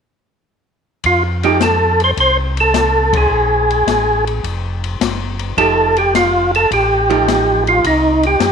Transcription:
1.04 tonewheel organ F2 F4, kick, ride
1.43 hollow-body jazz guitar F3 A3 D#4 G4, tonewheel organ G4, ride
1.61 tonewheel organ A4, snare, hi-hat pedal, ride
2.00 ride
2.04 tonewheel organ C5
2.17 tonewheel organ C2 C5, kick, ride
2.57 tonewheel organ A4, ride
2.74 snare, hi-hat pedal, ride
3.13 kick, ride
3.17 tonewheel organ G#4
3.30 tonewheel organ A#1
3.71 ride
3.87 tonewheel organ A1, snare, hi-hat pedal, ride
4.27 ride
4.43 tonewheel organ F1, kick, ride
4.84 ride
5.00 tonewheel organ F#1, snare, hi-hat pedal, ride
5.39 ride
5.57 tonewheel organ F1 A4, hollow-body jazz guitar F3 A3 D#4 G4, kick, ride
5.97 tonewheel organ G4, ride
6.15 tonewheel organ F4, snare, hi-hat pedal, ride
6.55 tonewheel organ A4, ride
6.71 tonewheel organ A1 G4, kick, ride
7.10 hollow-body jazz guitar F3 A3 D#4 G4, ride
7.28 snare, hi-hat pedal, ride
7.67 tonewheel organ F4, ride
7.84 tonewheel organ C2 D#4, kick, ride
8.23 tonewheel organ G4, ride
8.39 tonewheel organ F#2, snare, hi-hat pedal, ride

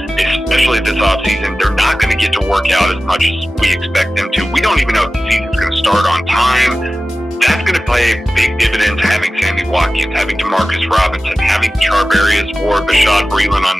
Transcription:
Already playing: upright piano C4 G4 B4
0.07 analog synth bass G1, clean electric guitar C4 E4, closed hi-hat
0.12 clean electric guitar G3
0.30 closed hi-hat
0.44 analog synth bass A1, clean electric guitar A2 E3, upright piano B3 E4 G4, closed hi-hat
0.48 clean electric guitar G3 C4 E4, upright piano C4 B4
0.85 clean electric guitar C4 E4, closed hi-hat
0.89 clean electric guitar G3
1.07 kick, closed hi-hat
1.23 analog synth bass B1, clean electric guitar A2 E3 G3 C4 E4 A4, closed hi-hat
1.27 snare
1.48 closed hi-hat
1.62 analog synth bass A1, clean electric guitar G3 C4 E4, kick, closed hi-hat
1.86 closed hi-hat
2.01 analog synth bass E2, clean electric guitar E3 G3 C4 E4 G4, kick, closed hi-hat
2.41 analog synth bass C2, clean electric guitar G3 C4 E4 D5, kick, closed hi-hat
2.63 closed hi-hat
2.79 analog synth bass C2, clean electric guitar A2 E3 G3 C4 E4, upright piano C4 E4 G4 B4, snare, closed hi-hat
3.01 closed hi-hat
3.19 analog synth bass E2, clean electric guitar C4 E4, closed hi-hat
3.23 clean electric guitar G3
3.41 closed hi-hat
3.55 analog synth bass F2, clean electric guitar F3 A3, upright piano C4 G4 E5, kick, closed hi-hat
3.59 clean electric guitar C4 E4 C5, upright piano A4
3.80 closed hi-hat
3.97 clean electric guitar A3 C4 E4, closed hi-hat
4.19 closed hi-hat
4.36 analog synth bass C2, clean electric guitar F3 A3 C4 F4, snare, closed hi-hat
4.59 closed hi-hat
4.75 analog synth bass A1, clean electric guitar C4, kick, closed hi-hat
4.79 clean electric guitar A3
4.98 closed hi-hat
5.14 analog synth bass C2, clean electric guitar F3 A3 C4 E4, kick, closed hi-hat
5.19 clean electric guitar E4
5.53 analog synth bass D2, clean electric guitar C4 E4, kick, snare, closed hi-hat
5.58 clean electric guitar A3
5.76 closed hi-hat
5.92 analog synth bass F2, clean electric guitar F3 A3 C4, snare, closed hi-hat
5.96 clean electric guitar E4
6.31 analog synth bass C2, clean electric guitar A3 C4 F4, open hi-hat
6.54 closed hi-hat
6.67 analog synth bass D2, clean electric guitar D3 A3, upright piano C4 F4 E5
6.71 clean electric guitar C4 F4, upright piano G#4, closed hi-hat
6.78 upright piano A4
6.93 closed hi-hat
7.09 clean electric guitar A3 C4 F4, closed hi-hat
7.31 closed hi-hat
7.48 analog synth bass E2, clean electric guitar D3 A3 C4 F4 A4, snare, closed hi-hat
7.87 analog synth bass D2, clean electric guitar A3 C4 F4, kick, closed hi-hat
8.10 closed hi-hat
8.26 analog synth bass F2, clean electric guitar D3 A3 C4 F4 A4, kick, closed hi-hat
8.47 analog synth bass D2
8.64 clean electric guitar C4 F4, kick, closed hi-hat
8.69 clean electric guitar A3
8.86 analog synth bass D2, closed hi-hat
9.03 analog synth bass F2, clean electric guitar D3 A3 C4 F4, snare, closed hi-hat
9.42 analog synth bass E2, clean electric guitar C4 F4, closed hi-hat
9.46 clean electric guitar A3
9.63 analog synth bass D2, closed hi-hat
9.78 analog synth bass A1, upright piano C4 E4 G4, kick, closed hi-hat
9.82 clean electric guitar A2 E3 G3 C4 E4 A4, upright piano B4
10.19 clean electric guitar C4 E4, closed hi-hat
10.23 clean electric guitar G3
10.41 closed hi-hat
10.57 analog synth bass E2, clean electric guitar A2 E3 G3 C4, snare, closed hi-hat
10.62 clean electric guitar E4
10.96 analog synth bass C2, clean electric guitar C4 E4, kick, closed hi-hat
11.01 clean electric guitar G3
11.19 closed hi-hat
11.36 analog synth bass E2, clean electric guitar E3 G3 C4 E4 G4, kick, closed hi-hat
11.75 analog synth bass A1, clean electric guitar C4 E4, kick, snare, closed hi-hat
11.79 clean electric guitar G3
11.97 closed hi-hat
12.13 analog synth bass C2, clean electric guitar A2 E3 G3 C4 E4, snare, closed hi-hat
12.35 closed hi-hat
12.53 analog synth bass G1, clean electric guitar C4 E4, closed hi-hat
12.57 clean electric guitar G3
12.75 closed hi-hat
12.88 analog synth bass A1, clean electric guitar A2, upright piano C4 E4 G4, closed hi-hat
12.92 clean electric guitar E3 G3 C4 E4 A4, upright piano D5
13.14 closed hi-hat
13.30 clean electric guitar C4 E4, closed hi-hat
13.34 clean electric guitar G3
13.52 kick, closed hi-hat

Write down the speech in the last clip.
especially this offseason. They're not going to get to work out as much as we expect them to. We don't even know if the season's going to start on time that's going to play big dividends having Sammy Watkins, having Demarcus Robinson, having Charvarius Ward, Bashaud Breeland on